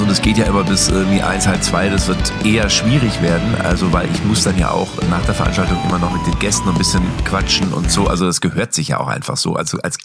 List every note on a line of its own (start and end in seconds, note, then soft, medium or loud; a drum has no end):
0.00 0.21 B2 medium
0.00 0.44 D3 medium
0.00 0.25 D3 medium
0.00 0.25 F#3 medium
0.00 0.45 A3 medium
0.00 0.25 A3 medium
0.00 0.44 D4 loud
0.00 0.26 D4 loud
0.00 0.07 D5 loud
0.07 0.27 C#5 loud
0.23 0.60 D2 loud
0.23 0.45 D3 medium
0.23 0.45 F#3 medium
0.23 0.45 A3 medium
0.23 0.64 A5 loud
0.23 kick loud
0.23 open hi-hat medium
0.27 0.46 D4 medium
0.36 snare soft
0.46 0.66 D3 loud
0.46 0.67 F#3 loud
0.46 0.67 A3 loud
0.46 0.68 D4 loud
0.46 kick loud
0.67 0.87 F#1 medium
0.67 0.88 D3 loud
0.67 0.88 F#3 medium
0.67 0.89 A3 loud
0.67 0.89 D4 loud
0.67 1.13 D5 medium
0.67 snare loud
0.67 open hi-hat medium
0.89 1.07 G1 medium
0.89 1.10 G2 loud
0.89 1.10 D3 loud
0.89 1.11 G3 loud
0.89 1.11 B3 loud
0.89 1.11 D4 loud
0.89 kick loud
0.89 crash loud
1.01 snare soft
1.11 1.30 G1 loud
1.11 1.32 G2 loud
1.11 1.32 D3 loud
1.11 1.33 G3 loud
1.11 1.33 B3 loud
1.11 1.33 D4 loud
1.11 1.57 F#5 medium
1.32 1.50 G1 loud
1.32 1.53 G2 loud
1.32 1.53 D3 loud
1.32 1.53 G3 medium
1.32 1.54 B3 loud
1.32 1.54 D4 loud
1.54 1.73 G1 medium
1.54 1.75 G2 loud
1.54 1.76 D3 medium
1.54 1.76 G3 loud
1.54 1.76 B3 medium
1.54 1.77 D4 loud
1.54 1.99 E5 loud
1.54 snare loud
1.54 open hi-hat medium
1.76 1.94 E2 medium
1.76 1.97 G2 medium
1.76 1.97 D3 medium
1.76 1.98 G3 medium
1.76 1.98 B3 medium
1.76 1.98 D4 loud
1.98 2.34 G1 medium
1.98 2.18 G2 medium
1.98 2.19 D3 medium
1.98 2.19 G3 medium
1.98 2.19 B3 medium
1.98 2.21 D4 medium
1.98 2.19 D5 loud
1.98 kick loud
1.98 open hi-hat medium
2.10 snare soft
2.20 2.41 G2 loud
2.20 2.42 D3 medium
2.20 2.42 G3 loud
2.20 2.42 B3 loud
2.20 2.43 D4 loud
2.20 2.41 B4 medium
2.20 kick loud
2.41 2.59 D2 medium
2.41 2.62 G2 medium
2.41 2.63 D3 medium
2.41 2.63 G3 loud
2.41 2.63 B3 loud
2.41 2.63 D4 loud
2.41 2.87 D5 medium
2.41 snare loud
2.41 open hi-hat medium
2.63 2.81 A1 medium
2.63 2.84 A2 loud
2.63 2.85 E3 loud
2.63 2.85 A3 loud
2.63 2.85 C#4 loud
2.63 2.86 E4 loud
2.63 kick loud
2.85 3.03 A1 medium
2.85 3.06 A2 loud
2.85 3.06 E3 loud
2.85 3.07 A3 loud
2.85 3.07 C#4 loud
2.85 3.07 E4 loud
2.85 3.69 E5 medium
2.85 open hi-hat medium
3.07 3.25 A1 loud
3.07 3.28 A2 medium
3.07 3.28 E3 medium
3.07 3.29 A3 medium
3.07 3.29 C#4 loud
3.07 3.29 E4 loud
3.28 3.46 A1 medium
3.28 3.49 A2 medium
3.28 3.49 E3 medium
3.28 3.50 A3 loud
3.28 3.50 C#4 loud
3.28 3.51 E4 loud
3.28 snare loud
3.28 open hi-hat medium
3.50 3.68 F#2 loud
3.50 3.70 A2 medium
3.50 3.71 E3 medium
3.50 3.71 A3 medium
3.50 3.71 C#4 medium
3.50 3.71 E4 loud
3.71 4.07 A1 medium
3.71 3.92 A2 medium
3.71 3.92 E3 medium
3.71 3.92 A3 medium
3.71 3.93 C#4 medium
3.71 3.94 E4 medium
3.71 kick loud
3.71 open hi-hat medium
3.82 snare soft
3.93 4.14 A2 medium
3.93 4.15 E3 loud
3.93 4.15 A3 loud
3.93 4.15 C#4 loud
3.93 4.16 E4 loud
3.93 kick loud
4.15 4.51 E2 medium
4.15 4.36 A2 loud
4.15 4.36 E3 medium
4.15 4.37 A3 loud
4.15 4.37 C#4 loud
4.15 4.38 E4 loud
4.15 snare loud
4.15 open hi-hat medium
4.36 4.58 A2 medium
4.36 4.58 E3 medium
4.36 4.58 A3 loud
4.36 4.58 C#4 medium
4.36 4.58 E4 loud
4.36 snare medium
4.47 snare loud
4.58 kick loud
4.58 crash loud
4.80 open hi-hat medium
5.02 5.43 E1 medium
5.02 5.45 E2 loud
5.02 5.22 B4 loud
5.02 snare loud
5.02 open hi-hat medium
5.23 5.44 D5 medium
5.23 kick medium
5.23 open hi-hat medium
5.44 5.86 A1 medium
5.44 5.89 A2 loud
5.44 5.66 E5 medium
5.44 kick loud
5.44 open hi-hat medium
5.67 6.09 G5 medium
5.67 kick medium
5.67 open hi-hat medium
5.88 6.29 E1 medium
5.88 6.32 E2 loud
5.88 snare loud
5.88 open hi-hat medium
6.11 6.32 B5 medium
6.11 open hi-hat medium
6.32 6.73 A#1 loud
6.32 6.77 A#2 loud
6.32 6.54 D6 medium
6.32 kick loud
6.32 open hi-hat medium
6.55 6.97 B5 loud
6.55 open hi-hat medium
6.76 6.97 E1 medium
6.76 6.94 E2 medium
6.76 snare loud
6.76 open hi-hat medium
6.97 7.38 E1 loud
6.97 7.40 E2 loud
6.97 kick medium
6.97 open hi-hat medium
7.19 kick loud
7.19 open hi-hat medium
7.40 7.61 D2 medium
7.40 7.62 D3 loud
7.40 kick loud
7.40 open hi-hat medium
7.62 muted distorted electric guitar stroke medium
7.62 muted overdriven electric guitar stroke medium
7.62 muted fingered electric bass stroke soft
7.62 snare loud
7.62 open hi-hat medium
7.84 8.05 E1 loud
7.84 8.05 E2 loud
7.84 kick medium
7.84 open hi-hat medium
8.06 kick medium
8.06 crash medium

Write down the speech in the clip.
Und es geht ja immer bis irgendwie eins, halb zwei, das wird eher schwierig werden, also weil ich muss dann ja auch nach der Veranstaltung immer noch mit den Gästen ein bisschen quatschen und so, also das gehört sich ja auch einfach so, also als